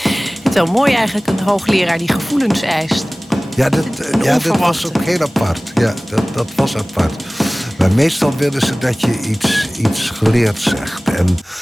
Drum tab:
HH |xxxxxxxxxxxxxxxx|xxxxxxxxxxxxxxxx|xxxxxxxxxxxxxxxx|xxxxxxxxxxxxxxxx|
BD |o---o---o---o---|o---o---o---o---|o---o---o---o---|o---o---o---o---|

HH |xxxxxxxxxxxxxxxx|xxxxxxxxxxxxxxxx|xxxxxxxxxxxxxxxx|
BD |o---o---o---o---|o---o---o---o---|o---o---o---o---|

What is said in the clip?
Het is wel mooi eigenlijk, een hoogleraar die gevoelens eist. Ja, dat, ja, dat was ook heel apart. Ja, dat, dat was apart. Maar meestal willen ze dat je iets, iets geleerd zegt. En